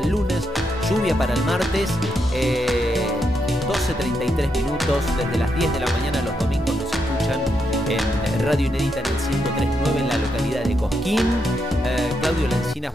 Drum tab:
CC |----------------|x---------------|----------------|----------------|
HH |xxoxxxoxxxoxxxox|xxoxxxoxxxoxxxox|xxoxxxoxxxoxxxox|xxoxxxoxxxoxxxox|
CP |----x------xx---|----x-------x---|----x-------x---|----x-------x---|
SD |------------oo-o|----------------|----------------|----------------|
T1 |-------o--o--o--|---------o-o-oo-|-------o--o--o--|---------o-o-oo-|
BD |o---o---o---o---|o---o---o---o---|o---o---o---o---|o---o---o---o---|

CC |----------------|----------------|
HH |xxoxxxoxxxoxxxox|xxoxxxoxxxoxxxox|
CP |----x-------xx--|----x-------x---|
SD |----------------|----------------|
T1 |-------o--o--o--|---------o-o-oo-|
BD |o---o---o---o---|o---o---o---o---|